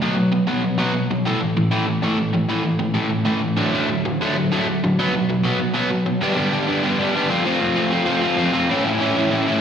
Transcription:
0.02 0.16 B2 medium
0.02 0.16 F#3 medium
0.02 0.17 B3 medium
0.17 0.31 B2 medium
0.17 0.31 F#3 medium
0.32 0.46 B2 medium
0.32 0.46 F#3 medium
0.47 0.62 B2 medium
0.47 0.62 F#3 medium
0.47 0.63 B3 medium
0.64 0.77 B2 medium
0.64 0.77 F#3 medium
0.78 0.92 B2 medium
0.78 0.93 F#3 loud
0.78 0.93 B3 medium
0.93 1.08 B2 medium
0.93 1.08 F#3 medium
1.11 1.24 B2 medium
1.11 1.24 F#3 medium
1.25 1.39 A2 medium
1.25 1.40 E3 medium
1.25 1.40 A3 loud
1.40 1.54 A2 medium
1.40 1.54 E3 medium
1.57 1.70 A2 medium
1.57 1.70 E3 medium
1.71 1.86 A2 medium
1.71 1.86 E3 medium
1.71 1.86 A3 medium
1.87 2.01 A2 medium
1.87 2.01 E3 medium
2.02 2.16 A2 medium
2.02 2.17 E3 medium
2.02 2.18 A3 loud
2.17 2.31 A2 medium
2.17 2.32 E3 medium
2.33 2.47 A2 medium
2.33 2.47 E3 medium
2.49 2.62 A2 medium
2.49 2.63 E3 medium
2.49 2.64 A3 medium
2.64 2.78 A2 medium
2.64 2.78 E3 medium
2.79 2.93 A2 medium
2.79 2.93 E3 medium
2.94 3.09 A2 medium
2.94 3.09 E3 medium
2.94 3.10 A3 medium
3.10 3.24 A2 medium
3.10 3.25 E3 medium
3.25 3.40 A2 medium
3.25 3.41 E3 medium
3.25 3.41 A3 loud
3.42 3.56 A2 medium
3.42 3.56 E3 medium
3.57 3.72 D3 medium
3.57 3.72 F#3 loud
3.57 3.72 A3 medium
3.73 3.88 D3 medium
3.73 3.88 F#3 medium
3.73 3.89 A3 medium
3.89 4.03 D3 medium
3.89 4.03 F#3 medium
4.05 4.19 D3 medium
4.05 4.19 F#3 medium
4.21 4.35 D3 medium
4.21 4.35 F#3 medium
4.21 4.35 A3 medium
4.37 4.50 D3 medium
4.37 4.50 F#3 medium
4.52 4.66 D3 medium
4.52 4.66 F#3 loud
4.52 4.66 A3 loud
4.68 4.81 D3 medium
4.68 4.81 F#3 medium
4.84 4.97 D3 medium
4.84 4.97 F#3 medium
4.99 5.12 B2 medium
4.99 5.13 F#3 medium
4.99 5.13 B3 medium
5.14 5.27 B2 medium
5.14 5.28 F#3 medium
5.29 5.42 B2 medium
5.29 5.43 F#3 medium
5.43 5.58 B2 medium
5.43 5.58 F#3 medium
5.43 5.59 B3 medium
5.59 5.73 B2 medium
5.59 5.73 F#3 medium
5.74 5.89 B2 medium
5.74 5.90 F#3 medium
5.74 5.90 B3 loud
5.91 6.05 B2 medium
5.91 6.05 F#3 medium
6.06 6.20 B2 medium
6.06 6.20 F#3 medium
6.21 6.38 G2 medium
6.21 6.37 D3 medium
6.21 6.36 G3 loud
6.21 6.36 B3 loud
6.21 6.35 D4 loud
6.36 6.50 G2 medium
6.36 6.52 D3 medium
6.36 6.52 G3 medium
6.36 6.52 B3 medium
6.36 6.53 D4 medium
6.51 6.68 G2 loud
6.51 6.68 D3 loud
6.51 6.67 G3 loud
6.51 6.66 B3 loud
6.51 6.66 D4 loud
6.67 6.81 G2 medium
6.67 6.82 D3 medium
6.67 6.83 G3 medium
6.67 6.83 B3 medium
6.67 6.84 D4 loud
6.82 7.00 G2 loud
6.82 7.00 D3 medium
6.82 6.99 G3 loud
6.82 6.99 B3 loud
6.82 6.98 D4 loud
6.99 7.13 G2 medium
6.99 7.13 D3 medium
6.99 7.14 G3 medium
6.99 7.15 B3 loud
6.99 7.15 D4 medium
7.14 7.29 G2 medium
7.14 7.29 D3 medium
7.14 7.29 G3 medium
7.14 7.30 B3 loud
7.14 7.30 D4 loud
7.29 7.46 F3 medium
7.29 7.46 A3 loud
7.29 7.44 C4 loud
7.29 7.44 F4 loud
7.45 7.58 F3 medium
7.45 7.61 A3 medium
7.45 7.60 C4 loud
7.45 7.61 F4 loud
7.59 7.77 F3 medium
7.59 7.77 A3 medium
7.59 7.75 C4 medium
7.59 7.75 F4 medium
7.76 7.90 F3 loud
7.76 7.92 A3 loud
7.76 7.91 C4 loud
7.76 7.92 F4 loud
7.91 8.07 F3 medium
7.91 8.07 A3 medium
7.91 8.06 C4 loud
7.91 8.05 F4 loud
8.06 8.20 F3 medium
8.06 8.22 A3 loud
8.06 8.21 C4 loud
8.06 8.22 F4 loud
8.21 8.38 F3 medium
8.21 8.39 A3 loud
8.21 8.37 C4 loud
8.21 8.37 F4 loud
8.38 8.51 F3 medium
8.38 8.53 A3 medium
8.38 8.53 C4 loud
8.38 8.54 F4 loud
8.53 8.68 F3 medium
8.53 8.70 A3 loud
8.53 8.68 C4 loud
8.53 8.69 F4 loud
8.69 8.85 A2 medium
8.69 8.84 E3 loud
8.69 8.85 A3 loud
8.69 8.83 C#4 loud
8.69 8.83 E4 loud
8.84 8.98 A2 medium
8.84 8.99 E3 medium
8.84 9.00 A3 medium
8.84 9.00 C#4 medium
8.84 9.00 E4 loud
8.99 9.17 A2 loud
8.99 9.17 E3 loud
8.99 9.16 A3 loud
8.99 9.15 C#4 loud
8.99 9.14 E4 loud
9.16 9.30 A2 medium
9.16 9.31 E3 medium
9.16 9.31 A3 medium
9.16 9.32 C#4 loud
9.16 9.32 E4 loud
9.31 9.48 A2 loud
9.31 9.48 E3 loud
9.31 9.48 A3 loud
9.31 9.47 C#4 loud
9.31 9.46 E4 loud
9.47 9.60 A2 medium
9.47 9.60 E3 medium
9.47 9.60 A3 medium
9.47 9.60 C#4 loud
9.47 9.60 E4 loud

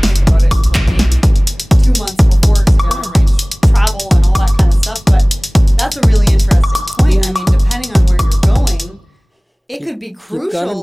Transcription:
0.03 0.57 F#1 medium
0.03 snare medium
0.03 open hi-hat medium
0.16 closed hi-hat soft
0.27 kick loud
0.27 closed hi-hat soft
0.40 closed hi-hat soft
0.51 kick medium
0.51 open hi-hat loud
0.51 high woodblock medium
0.64 1.17 B1 medium
0.64 closed hi-hat soft
0.75 kick loud
0.75 clap loud
0.75 closed hi-hat soft
0.87 kick medium
0.87 closed hi-hat soft
0.99 snare medium
0.99 open hi-hat medium
1.12 closed hi-hat soft
1.23 kick loud
1.23 closed hi-hat soft
1.36 closed hi-hat soft
1.47 closed hi-hat medium
1.60 closed hi-hat soft
1.71 kick loud
1.71 closed hi-hat soft
1.84 closed hi-hat soft
1.95 closed hi-hat medium
2.08 closed hi-hat soft
2.19 kick loud
2.19 closed hi-hat soft
2.31 closed hi-hat soft
2.43 kick medium
2.43 closed hi-hat medium
2.55 closed hi-hat soft
2.67 kick loud
2.67 closed hi-hat soft
2.79 closed hi-hat soft
2.79 high woodblock medium
2.91 closed hi-hat medium
2.91 high woodblock medium
3.03 closed hi-hat soft
3.15 kick loud
3.15 closed hi-hat soft
3.27 closed hi-hat soft
3.39 closed hi-hat medium
3.51 closed hi-hat soft
3.63 kick loud
3.63 closed hi-hat soft
3.76 closed hi-hat soft
3.87 closed hi-hat medium
4.00 closed hi-hat soft
4.11 kick loud
4.11 closed hi-hat soft
4.24 closed hi-hat soft
4.35 kick medium
4.35 closed hi-hat medium
4.35 high woodblock medium
4.48 closed hi-hat soft
4.59 kick loud
4.59 closed hi-hat soft
4.72 closed hi-hat soft
4.83 closed hi-hat medium
4.96 closed hi-hat soft
5.07 kick loud
5.07 closed hi-hat medium
5.20 closed hi-hat soft
5.31 closed hi-hat medium
5.44 closed hi-hat soft
5.55 kick loud
5.55 closed hi-hat medium
5.68 closed hi-hat soft
5.79 closed hi-hat medium
5.92 closed hi-hat soft
6.03 kick loud
6.03 closed hi-hat soft
6.16 closed hi-hat soft
6.27 kick medium
6.27 closed hi-hat medium
6.40 closed hi-hat soft
6.51 kick loud
6.51 closed hi-hat medium
6.64 closed hi-hat soft
6.64 high woodblock medium
6.75 closed hi-hat medium
6.75 high woodblock medium
6.88 closed hi-hat soft
6.99 kick loud
6.99 closed hi-hat medium
7.12 closed hi-hat soft
7.23 closed hi-hat medium
7.36 closed hi-hat soft
7.36 high woodblock medium
7.47 kick loud
7.47 closed hi-hat medium
7.60 closed hi-hat soft
7.71 closed hi-hat medium
7.84 closed hi-hat soft
7.95 kick loud
7.95 closed hi-hat soft
8.08 closed hi-hat soft
8.19 kick medium
8.19 closed hi-hat medium
8.19 high woodblock medium
8.32 closed hi-hat medium
8.43 kick loud
8.43 closed hi-hat medium
8.56 kick medium
8.56 closed hi-hat soft
8.67 closed hi-hat medium
8.80 closed hi-hat soft

